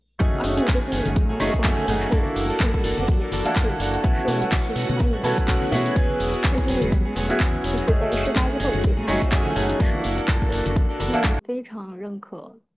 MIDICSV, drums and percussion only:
0, 0, Header, 1, 2, 480
1, 0, Start_track
1, 0, Tempo, 480000
1, 202, Time_signature, 4, 2, 24, 8
1, 11393, End_track
2, 0, Start_track
2, 0, Title_t, "Drums"
2, 201, Note_on_c, 9, 42, 52
2, 203, Note_on_c, 9, 36, 123
2, 203, Note_on_c, 9, 82, 43
2, 301, Note_off_c, 9, 42, 0
2, 303, Note_off_c, 9, 36, 0
2, 303, Note_off_c, 9, 82, 0
2, 339, Note_on_c, 9, 63, 90
2, 340, Note_on_c, 9, 82, 21
2, 438, Note_on_c, 9, 46, 103
2, 439, Note_off_c, 9, 63, 0
2, 440, Note_off_c, 9, 82, 0
2, 440, Note_on_c, 9, 82, 78
2, 538, Note_off_c, 9, 46, 0
2, 540, Note_off_c, 9, 82, 0
2, 574, Note_on_c, 9, 42, 64
2, 576, Note_on_c, 9, 82, 32
2, 674, Note_off_c, 9, 42, 0
2, 676, Note_off_c, 9, 82, 0
2, 676, Note_on_c, 9, 39, 123
2, 677, Note_on_c, 9, 82, 50
2, 679, Note_on_c, 9, 42, 55
2, 681, Note_off_c, 9, 82, 0
2, 681, Note_on_c, 9, 82, 45
2, 683, Note_on_c, 9, 36, 121
2, 685, Note_on_c, 9, 63, 57
2, 776, Note_off_c, 9, 39, 0
2, 779, Note_off_c, 9, 42, 0
2, 781, Note_off_c, 9, 82, 0
2, 783, Note_off_c, 9, 36, 0
2, 785, Note_off_c, 9, 63, 0
2, 818, Note_on_c, 9, 82, 22
2, 918, Note_off_c, 9, 82, 0
2, 919, Note_on_c, 9, 46, 110
2, 921, Note_on_c, 9, 82, 81
2, 1019, Note_off_c, 9, 46, 0
2, 1021, Note_off_c, 9, 82, 0
2, 1056, Note_on_c, 9, 42, 64
2, 1056, Note_on_c, 9, 63, 97
2, 1058, Note_on_c, 9, 82, 32
2, 1156, Note_off_c, 9, 42, 0
2, 1156, Note_off_c, 9, 63, 0
2, 1158, Note_off_c, 9, 82, 0
2, 1161, Note_on_c, 9, 42, 53
2, 1163, Note_on_c, 9, 36, 124
2, 1163, Note_on_c, 9, 82, 42
2, 1261, Note_off_c, 9, 42, 0
2, 1263, Note_off_c, 9, 36, 0
2, 1263, Note_off_c, 9, 82, 0
2, 1298, Note_on_c, 9, 64, 81
2, 1300, Note_on_c, 9, 82, 23
2, 1398, Note_off_c, 9, 64, 0
2, 1398, Note_on_c, 9, 63, 66
2, 1400, Note_off_c, 9, 82, 0
2, 1401, Note_on_c, 9, 46, 98
2, 1403, Note_on_c, 9, 82, 71
2, 1404, Note_off_c, 9, 82, 0
2, 1404, Note_on_c, 9, 82, 98
2, 1498, Note_off_c, 9, 63, 0
2, 1501, Note_off_c, 9, 46, 0
2, 1505, Note_off_c, 9, 82, 0
2, 1539, Note_on_c, 9, 42, 68
2, 1540, Note_on_c, 9, 36, 56
2, 1541, Note_on_c, 9, 82, 33
2, 1639, Note_off_c, 9, 42, 0
2, 1639, Note_on_c, 9, 39, 126
2, 1640, Note_off_c, 9, 36, 0
2, 1641, Note_off_c, 9, 82, 0
2, 1642, Note_on_c, 9, 42, 53
2, 1643, Note_on_c, 9, 36, 114
2, 1644, Note_on_c, 9, 82, 41
2, 1739, Note_off_c, 9, 39, 0
2, 1742, Note_off_c, 9, 42, 0
2, 1743, Note_off_c, 9, 36, 0
2, 1744, Note_off_c, 9, 82, 0
2, 1780, Note_on_c, 9, 63, 86
2, 1780, Note_on_c, 9, 82, 23
2, 1874, Note_off_c, 9, 82, 0
2, 1874, Note_on_c, 9, 82, 94
2, 1880, Note_off_c, 9, 63, 0
2, 1881, Note_on_c, 9, 46, 102
2, 1883, Note_off_c, 9, 82, 0
2, 1883, Note_on_c, 9, 82, 77
2, 1885, Note_on_c, 9, 64, 87
2, 1981, Note_off_c, 9, 46, 0
2, 1983, Note_off_c, 9, 82, 0
2, 1985, Note_off_c, 9, 64, 0
2, 2018, Note_on_c, 9, 42, 67
2, 2020, Note_on_c, 9, 82, 33
2, 2118, Note_off_c, 9, 42, 0
2, 2120, Note_off_c, 9, 82, 0
2, 2123, Note_on_c, 9, 42, 51
2, 2124, Note_on_c, 9, 36, 122
2, 2125, Note_on_c, 9, 82, 42
2, 2223, Note_off_c, 9, 42, 0
2, 2224, Note_off_c, 9, 36, 0
2, 2225, Note_off_c, 9, 82, 0
2, 2256, Note_on_c, 9, 63, 86
2, 2262, Note_on_c, 9, 82, 21
2, 2356, Note_off_c, 9, 63, 0
2, 2362, Note_off_c, 9, 82, 0
2, 2362, Note_on_c, 9, 46, 106
2, 2364, Note_on_c, 9, 82, 72
2, 2462, Note_off_c, 9, 46, 0
2, 2464, Note_off_c, 9, 82, 0
2, 2499, Note_on_c, 9, 42, 62
2, 2501, Note_on_c, 9, 82, 30
2, 2599, Note_off_c, 9, 42, 0
2, 2599, Note_off_c, 9, 82, 0
2, 2599, Note_on_c, 9, 39, 124
2, 2599, Note_on_c, 9, 82, 47
2, 2600, Note_on_c, 9, 63, 61
2, 2602, Note_on_c, 9, 42, 53
2, 2604, Note_off_c, 9, 82, 0
2, 2604, Note_on_c, 9, 36, 121
2, 2604, Note_on_c, 9, 82, 43
2, 2699, Note_off_c, 9, 39, 0
2, 2700, Note_off_c, 9, 63, 0
2, 2702, Note_off_c, 9, 42, 0
2, 2704, Note_off_c, 9, 36, 0
2, 2704, Note_off_c, 9, 82, 0
2, 2739, Note_on_c, 9, 64, 83
2, 2739, Note_on_c, 9, 82, 22
2, 2740, Note_on_c, 9, 36, 63
2, 2839, Note_off_c, 9, 64, 0
2, 2839, Note_off_c, 9, 82, 0
2, 2840, Note_off_c, 9, 36, 0
2, 2840, Note_on_c, 9, 46, 113
2, 2842, Note_on_c, 9, 82, 79
2, 2940, Note_off_c, 9, 46, 0
2, 2942, Note_off_c, 9, 82, 0
2, 2977, Note_on_c, 9, 42, 61
2, 2978, Note_on_c, 9, 63, 87
2, 2978, Note_on_c, 9, 82, 42
2, 2979, Note_off_c, 9, 82, 0
2, 2979, Note_on_c, 9, 82, 32
2, 3077, Note_off_c, 9, 42, 0
2, 3078, Note_off_c, 9, 63, 0
2, 3079, Note_off_c, 9, 82, 0
2, 3081, Note_on_c, 9, 42, 54
2, 3083, Note_on_c, 9, 82, 41
2, 3084, Note_on_c, 9, 36, 127
2, 3181, Note_off_c, 9, 42, 0
2, 3183, Note_off_c, 9, 82, 0
2, 3184, Note_off_c, 9, 36, 0
2, 3219, Note_on_c, 9, 82, 21
2, 3314, Note_on_c, 9, 63, 64
2, 3319, Note_off_c, 9, 82, 0
2, 3320, Note_on_c, 9, 82, 87
2, 3321, Note_on_c, 9, 46, 103
2, 3323, Note_off_c, 9, 82, 0
2, 3323, Note_on_c, 9, 82, 72
2, 3414, Note_off_c, 9, 63, 0
2, 3421, Note_off_c, 9, 46, 0
2, 3423, Note_off_c, 9, 82, 0
2, 3449, Note_on_c, 9, 82, 37
2, 3456, Note_on_c, 9, 42, 61
2, 3458, Note_off_c, 9, 82, 0
2, 3458, Note_on_c, 9, 82, 31
2, 3556, Note_off_c, 9, 42, 0
2, 3556, Note_on_c, 9, 39, 115
2, 3558, Note_off_c, 9, 82, 0
2, 3559, Note_on_c, 9, 42, 55
2, 3561, Note_on_c, 9, 82, 44
2, 3563, Note_on_c, 9, 36, 113
2, 3656, Note_off_c, 9, 39, 0
2, 3659, Note_off_c, 9, 42, 0
2, 3661, Note_off_c, 9, 82, 0
2, 3663, Note_off_c, 9, 36, 0
2, 3695, Note_on_c, 9, 63, 97
2, 3697, Note_on_c, 9, 82, 22
2, 3795, Note_off_c, 9, 63, 0
2, 3797, Note_off_c, 9, 82, 0
2, 3798, Note_on_c, 9, 82, 82
2, 3800, Note_on_c, 9, 46, 112
2, 3802, Note_off_c, 9, 82, 0
2, 3802, Note_on_c, 9, 82, 76
2, 3900, Note_off_c, 9, 46, 0
2, 3902, Note_off_c, 9, 82, 0
2, 3938, Note_on_c, 9, 42, 65
2, 3940, Note_on_c, 9, 82, 33
2, 4038, Note_off_c, 9, 42, 0
2, 4039, Note_off_c, 9, 82, 0
2, 4039, Note_on_c, 9, 42, 49
2, 4041, Note_on_c, 9, 82, 41
2, 4043, Note_on_c, 9, 36, 127
2, 4139, Note_off_c, 9, 42, 0
2, 4141, Note_off_c, 9, 82, 0
2, 4143, Note_off_c, 9, 36, 0
2, 4176, Note_on_c, 9, 63, 82
2, 4177, Note_on_c, 9, 82, 20
2, 4276, Note_off_c, 9, 63, 0
2, 4277, Note_off_c, 9, 82, 0
2, 4279, Note_on_c, 9, 46, 109
2, 4281, Note_on_c, 9, 82, 71
2, 4282, Note_off_c, 9, 82, 0
2, 4282, Note_on_c, 9, 82, 80
2, 4379, Note_off_c, 9, 46, 0
2, 4382, Note_off_c, 9, 82, 0
2, 4417, Note_on_c, 9, 42, 57
2, 4419, Note_on_c, 9, 82, 28
2, 4516, Note_off_c, 9, 82, 0
2, 4516, Note_on_c, 9, 82, 51
2, 4517, Note_off_c, 9, 42, 0
2, 4517, Note_on_c, 9, 63, 58
2, 4518, Note_on_c, 9, 39, 122
2, 4521, Note_on_c, 9, 42, 53
2, 4523, Note_off_c, 9, 82, 0
2, 4523, Note_on_c, 9, 36, 124
2, 4523, Note_on_c, 9, 82, 41
2, 4617, Note_off_c, 9, 63, 0
2, 4618, Note_off_c, 9, 39, 0
2, 4621, Note_off_c, 9, 42, 0
2, 4623, Note_off_c, 9, 36, 0
2, 4623, Note_off_c, 9, 82, 0
2, 4658, Note_on_c, 9, 82, 21
2, 4758, Note_off_c, 9, 82, 0
2, 4758, Note_on_c, 9, 46, 109
2, 4760, Note_on_c, 9, 82, 74
2, 4858, Note_off_c, 9, 46, 0
2, 4860, Note_off_c, 9, 82, 0
2, 4892, Note_on_c, 9, 82, 37
2, 4896, Note_on_c, 9, 63, 98
2, 4897, Note_on_c, 9, 42, 61
2, 4899, Note_off_c, 9, 82, 0
2, 4899, Note_on_c, 9, 82, 32
2, 4994, Note_off_c, 9, 82, 0
2, 4994, Note_on_c, 9, 82, 50
2, 4996, Note_off_c, 9, 63, 0
2, 4997, Note_off_c, 9, 42, 0
2, 5000, Note_on_c, 9, 42, 50
2, 5002, Note_off_c, 9, 82, 0
2, 5002, Note_on_c, 9, 36, 120
2, 5002, Note_on_c, 9, 82, 42
2, 5100, Note_off_c, 9, 42, 0
2, 5102, Note_off_c, 9, 36, 0
2, 5102, Note_off_c, 9, 82, 0
2, 5135, Note_on_c, 9, 64, 78
2, 5139, Note_on_c, 9, 82, 22
2, 5230, Note_off_c, 9, 82, 0
2, 5230, Note_on_c, 9, 82, 93
2, 5231, Note_on_c, 9, 63, 63
2, 5235, Note_off_c, 9, 64, 0
2, 5241, Note_on_c, 9, 46, 102
2, 5243, Note_off_c, 9, 82, 0
2, 5243, Note_on_c, 9, 82, 68
2, 5331, Note_off_c, 9, 63, 0
2, 5341, Note_off_c, 9, 46, 0
2, 5343, Note_off_c, 9, 82, 0
2, 5379, Note_on_c, 9, 36, 59
2, 5379, Note_on_c, 9, 42, 62
2, 5381, Note_on_c, 9, 82, 29
2, 5479, Note_off_c, 9, 36, 0
2, 5479, Note_off_c, 9, 42, 0
2, 5479, Note_on_c, 9, 39, 119
2, 5481, Note_off_c, 9, 82, 0
2, 5482, Note_on_c, 9, 36, 118
2, 5482, Note_on_c, 9, 42, 49
2, 5484, Note_on_c, 9, 82, 42
2, 5579, Note_off_c, 9, 39, 0
2, 5582, Note_off_c, 9, 36, 0
2, 5582, Note_off_c, 9, 42, 0
2, 5584, Note_off_c, 9, 82, 0
2, 5616, Note_on_c, 9, 63, 97
2, 5620, Note_on_c, 9, 82, 22
2, 5714, Note_off_c, 9, 82, 0
2, 5714, Note_on_c, 9, 82, 95
2, 5716, Note_off_c, 9, 63, 0
2, 5720, Note_on_c, 9, 64, 92
2, 5724, Note_on_c, 9, 46, 115
2, 5726, Note_off_c, 9, 82, 0
2, 5726, Note_on_c, 9, 82, 73
2, 5820, Note_off_c, 9, 64, 0
2, 5824, Note_off_c, 9, 46, 0
2, 5826, Note_off_c, 9, 82, 0
2, 5859, Note_on_c, 9, 42, 63
2, 5861, Note_on_c, 9, 82, 30
2, 5959, Note_off_c, 9, 42, 0
2, 5961, Note_off_c, 9, 82, 0
2, 5962, Note_on_c, 9, 36, 127
2, 5962, Note_on_c, 9, 42, 48
2, 5964, Note_on_c, 9, 82, 42
2, 6062, Note_off_c, 9, 36, 0
2, 6062, Note_off_c, 9, 42, 0
2, 6064, Note_off_c, 9, 82, 0
2, 6100, Note_on_c, 9, 63, 94
2, 6101, Note_on_c, 9, 82, 21
2, 6200, Note_off_c, 9, 63, 0
2, 6201, Note_off_c, 9, 82, 0
2, 6202, Note_on_c, 9, 46, 105
2, 6204, Note_on_c, 9, 82, 75
2, 6302, Note_off_c, 9, 46, 0
2, 6304, Note_off_c, 9, 82, 0
2, 6338, Note_on_c, 9, 42, 59
2, 6340, Note_on_c, 9, 82, 29
2, 6438, Note_off_c, 9, 42, 0
2, 6438, Note_on_c, 9, 39, 123
2, 6440, Note_off_c, 9, 82, 0
2, 6441, Note_on_c, 9, 42, 51
2, 6442, Note_on_c, 9, 36, 120
2, 6443, Note_on_c, 9, 63, 59
2, 6443, Note_on_c, 9, 82, 45
2, 6444, Note_off_c, 9, 82, 0
2, 6444, Note_on_c, 9, 82, 52
2, 6538, Note_off_c, 9, 39, 0
2, 6541, Note_off_c, 9, 42, 0
2, 6542, Note_off_c, 9, 36, 0
2, 6543, Note_off_c, 9, 63, 0
2, 6544, Note_off_c, 9, 82, 0
2, 6578, Note_on_c, 9, 36, 66
2, 6580, Note_on_c, 9, 82, 21
2, 6581, Note_on_c, 9, 64, 69
2, 6586, Note_off_c, 9, 82, 0
2, 6586, Note_on_c, 9, 82, 33
2, 6678, Note_off_c, 9, 36, 0
2, 6681, Note_off_c, 9, 64, 0
2, 6682, Note_on_c, 9, 46, 112
2, 6684, Note_off_c, 9, 82, 0
2, 6684, Note_on_c, 9, 82, 76
2, 6782, Note_off_c, 9, 46, 0
2, 6784, Note_off_c, 9, 82, 0
2, 6811, Note_on_c, 9, 82, 39
2, 6814, Note_on_c, 9, 63, 94
2, 6819, Note_on_c, 9, 42, 57
2, 6821, Note_off_c, 9, 82, 0
2, 6821, Note_on_c, 9, 82, 32
2, 6914, Note_off_c, 9, 63, 0
2, 6919, Note_off_c, 9, 42, 0
2, 6921, Note_off_c, 9, 82, 0
2, 6922, Note_on_c, 9, 36, 121
2, 6924, Note_on_c, 9, 42, 52
2, 6926, Note_on_c, 9, 82, 45
2, 7022, Note_off_c, 9, 36, 0
2, 7024, Note_off_c, 9, 42, 0
2, 7026, Note_off_c, 9, 82, 0
2, 7061, Note_on_c, 9, 82, 21
2, 7161, Note_off_c, 9, 82, 0
2, 7161, Note_on_c, 9, 46, 101
2, 7161, Note_on_c, 9, 63, 68
2, 7162, Note_on_c, 9, 82, 82
2, 7163, Note_off_c, 9, 82, 0
2, 7163, Note_on_c, 9, 82, 71
2, 7261, Note_off_c, 9, 46, 0
2, 7261, Note_off_c, 9, 63, 0
2, 7263, Note_off_c, 9, 82, 0
2, 7297, Note_on_c, 9, 82, 34
2, 7298, Note_on_c, 9, 42, 63
2, 7300, Note_off_c, 9, 82, 0
2, 7300, Note_on_c, 9, 82, 30
2, 7398, Note_off_c, 9, 42, 0
2, 7399, Note_on_c, 9, 39, 115
2, 7400, Note_off_c, 9, 82, 0
2, 7402, Note_on_c, 9, 36, 113
2, 7402, Note_on_c, 9, 42, 48
2, 7404, Note_on_c, 9, 82, 42
2, 7499, Note_off_c, 9, 39, 0
2, 7502, Note_off_c, 9, 36, 0
2, 7502, Note_off_c, 9, 42, 0
2, 7504, Note_off_c, 9, 82, 0
2, 7528, Note_on_c, 9, 63, 93
2, 7536, Note_on_c, 9, 82, 36
2, 7540, Note_off_c, 9, 82, 0
2, 7540, Note_on_c, 9, 82, 22
2, 7628, Note_off_c, 9, 63, 0
2, 7640, Note_off_c, 9, 82, 0
2, 7641, Note_on_c, 9, 46, 108
2, 7643, Note_on_c, 9, 82, 76
2, 7741, Note_off_c, 9, 46, 0
2, 7743, Note_off_c, 9, 82, 0
2, 7776, Note_on_c, 9, 42, 60
2, 7778, Note_on_c, 9, 82, 31
2, 7876, Note_off_c, 9, 42, 0
2, 7878, Note_off_c, 9, 82, 0
2, 7880, Note_on_c, 9, 42, 48
2, 7882, Note_on_c, 9, 36, 125
2, 7882, Note_on_c, 9, 82, 46
2, 7980, Note_off_c, 9, 42, 0
2, 7982, Note_off_c, 9, 36, 0
2, 7982, Note_off_c, 9, 82, 0
2, 8013, Note_on_c, 9, 63, 91
2, 8019, Note_on_c, 9, 82, 22
2, 8113, Note_off_c, 9, 63, 0
2, 8118, Note_on_c, 9, 46, 104
2, 8119, Note_off_c, 9, 82, 0
2, 8120, Note_on_c, 9, 82, 76
2, 8218, Note_off_c, 9, 46, 0
2, 8220, Note_off_c, 9, 82, 0
2, 8254, Note_on_c, 9, 42, 60
2, 8256, Note_on_c, 9, 82, 32
2, 8354, Note_off_c, 9, 42, 0
2, 8356, Note_off_c, 9, 82, 0
2, 8356, Note_on_c, 9, 39, 122
2, 8358, Note_on_c, 9, 82, 51
2, 8360, Note_on_c, 9, 42, 53
2, 8360, Note_on_c, 9, 63, 68
2, 8361, Note_off_c, 9, 82, 0
2, 8361, Note_on_c, 9, 82, 47
2, 8363, Note_on_c, 9, 36, 115
2, 8456, Note_off_c, 9, 39, 0
2, 8460, Note_off_c, 9, 42, 0
2, 8460, Note_off_c, 9, 63, 0
2, 8461, Note_off_c, 9, 82, 0
2, 8463, Note_off_c, 9, 36, 0
2, 8498, Note_on_c, 9, 82, 22
2, 8598, Note_off_c, 9, 82, 0
2, 8599, Note_on_c, 9, 46, 107
2, 8601, Note_on_c, 9, 82, 78
2, 8699, Note_off_c, 9, 46, 0
2, 8701, Note_off_c, 9, 82, 0
2, 8734, Note_on_c, 9, 42, 60
2, 8736, Note_on_c, 9, 63, 84
2, 8736, Note_on_c, 9, 82, 32
2, 8741, Note_off_c, 9, 82, 0
2, 8741, Note_on_c, 9, 82, 37
2, 8834, Note_off_c, 9, 42, 0
2, 8836, Note_off_c, 9, 63, 0
2, 8838, Note_on_c, 9, 42, 49
2, 8840, Note_off_c, 9, 82, 0
2, 8840, Note_on_c, 9, 82, 43
2, 8843, Note_on_c, 9, 36, 114
2, 8938, Note_off_c, 9, 42, 0
2, 8940, Note_off_c, 9, 82, 0
2, 8943, Note_off_c, 9, 36, 0
2, 8976, Note_on_c, 9, 64, 76
2, 8978, Note_on_c, 9, 82, 22
2, 9076, Note_off_c, 9, 64, 0
2, 9078, Note_off_c, 9, 82, 0
2, 9079, Note_on_c, 9, 46, 96
2, 9079, Note_on_c, 9, 63, 61
2, 9081, Note_on_c, 9, 82, 76
2, 9087, Note_off_c, 9, 82, 0
2, 9087, Note_on_c, 9, 82, 87
2, 9179, Note_off_c, 9, 46, 0
2, 9179, Note_off_c, 9, 63, 0
2, 9187, Note_off_c, 9, 82, 0
2, 9216, Note_on_c, 9, 42, 62
2, 9218, Note_on_c, 9, 82, 34
2, 9219, Note_on_c, 9, 36, 56
2, 9316, Note_off_c, 9, 42, 0
2, 9318, Note_off_c, 9, 82, 0
2, 9318, Note_on_c, 9, 39, 113
2, 9319, Note_off_c, 9, 36, 0
2, 9321, Note_on_c, 9, 42, 50
2, 9323, Note_on_c, 9, 36, 122
2, 9323, Note_on_c, 9, 82, 44
2, 9418, Note_off_c, 9, 39, 0
2, 9421, Note_off_c, 9, 42, 0
2, 9423, Note_off_c, 9, 36, 0
2, 9423, Note_off_c, 9, 82, 0
2, 9461, Note_on_c, 9, 82, 23
2, 9462, Note_on_c, 9, 63, 97
2, 9561, Note_off_c, 9, 82, 0
2, 9561, Note_on_c, 9, 46, 111
2, 9561, Note_on_c, 9, 82, 86
2, 9562, Note_off_c, 9, 63, 0
2, 9562, Note_off_c, 9, 82, 0
2, 9562, Note_on_c, 9, 82, 77
2, 9564, Note_on_c, 9, 64, 81
2, 9661, Note_off_c, 9, 46, 0
2, 9662, Note_off_c, 9, 82, 0
2, 9664, Note_off_c, 9, 64, 0
2, 9696, Note_on_c, 9, 42, 63
2, 9698, Note_on_c, 9, 82, 35
2, 9796, Note_off_c, 9, 42, 0
2, 9798, Note_off_c, 9, 82, 0
2, 9801, Note_on_c, 9, 42, 51
2, 9803, Note_on_c, 9, 36, 121
2, 9803, Note_on_c, 9, 82, 45
2, 9901, Note_off_c, 9, 42, 0
2, 9903, Note_off_c, 9, 36, 0
2, 9903, Note_off_c, 9, 82, 0
2, 9937, Note_on_c, 9, 63, 82
2, 9940, Note_on_c, 9, 82, 22
2, 10037, Note_off_c, 9, 63, 0
2, 10040, Note_off_c, 9, 82, 0
2, 10040, Note_on_c, 9, 46, 101
2, 10042, Note_on_c, 9, 82, 82
2, 10044, Note_off_c, 9, 82, 0
2, 10044, Note_on_c, 9, 82, 92
2, 10140, Note_off_c, 9, 46, 0
2, 10144, Note_off_c, 9, 82, 0
2, 10178, Note_on_c, 9, 42, 61
2, 10180, Note_on_c, 9, 82, 33
2, 10278, Note_off_c, 9, 42, 0
2, 10278, Note_on_c, 9, 39, 115
2, 10280, Note_off_c, 9, 82, 0
2, 10281, Note_on_c, 9, 42, 53
2, 10283, Note_on_c, 9, 36, 113
2, 10283, Note_on_c, 9, 63, 63
2, 10283, Note_on_c, 9, 82, 45
2, 10378, Note_off_c, 9, 39, 0
2, 10381, Note_off_c, 9, 42, 0
2, 10383, Note_off_c, 9, 36, 0
2, 10383, Note_off_c, 9, 63, 0
2, 10383, Note_off_c, 9, 82, 0
2, 10412, Note_on_c, 9, 64, 75
2, 10419, Note_on_c, 9, 36, 61
2, 10421, Note_on_c, 9, 82, 22
2, 10512, Note_off_c, 9, 64, 0
2, 10519, Note_off_c, 9, 36, 0
2, 10521, Note_off_c, 9, 82, 0
2, 10522, Note_on_c, 9, 46, 103
2, 10524, Note_on_c, 9, 82, 84
2, 10622, Note_off_c, 9, 46, 0
2, 10624, Note_off_c, 9, 82, 0
2, 10658, Note_on_c, 9, 42, 64
2, 10660, Note_on_c, 9, 82, 35
2, 10663, Note_on_c, 9, 63, 88
2, 10758, Note_off_c, 9, 42, 0
2, 10760, Note_off_c, 9, 82, 0
2, 10762, Note_on_c, 9, 36, 117
2, 10762, Note_on_c, 9, 42, 55
2, 10763, Note_off_c, 9, 63, 0
2, 10764, Note_on_c, 9, 82, 45
2, 10862, Note_off_c, 9, 36, 0
2, 10862, Note_off_c, 9, 42, 0
2, 10864, Note_off_c, 9, 82, 0
2, 10900, Note_on_c, 9, 82, 23
2, 11000, Note_off_c, 9, 82, 0
2, 11000, Note_on_c, 9, 46, 99
2, 11002, Note_on_c, 9, 82, 75
2, 11005, Note_on_c, 9, 63, 59
2, 11100, Note_off_c, 9, 46, 0
2, 11102, Note_off_c, 9, 82, 0
2, 11105, Note_off_c, 9, 63, 0
2, 11138, Note_on_c, 9, 42, 63
2, 11140, Note_on_c, 9, 82, 43
2, 11238, Note_off_c, 9, 42, 0
2, 11238, Note_on_c, 9, 39, 110
2, 11240, Note_off_c, 9, 82, 0
2, 11241, Note_on_c, 9, 42, 52
2, 11242, Note_on_c, 9, 36, 113
2, 11243, Note_on_c, 9, 82, 45
2, 11338, Note_off_c, 9, 39, 0
2, 11341, Note_off_c, 9, 42, 0
2, 11342, Note_off_c, 9, 36, 0
2, 11343, Note_off_c, 9, 82, 0
2, 11393, End_track
0, 0, End_of_file